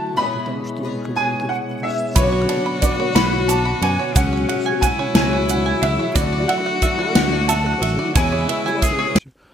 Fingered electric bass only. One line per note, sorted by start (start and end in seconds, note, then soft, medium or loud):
2.16 2.45 B1 loud
3.15 3.73 B1 loud
3.82 3.96 F#2 medium
4.16 4.45 C#2 loud
5.15 5.73 C#2 loud
5.82 5.97 C#2 loud
6.15 6.44 D2 loud
7.16 7.73 D2 loud
7.82 7.96 A1 medium
8.16 8.44 E2 loud
9.15 9.19 E2 loud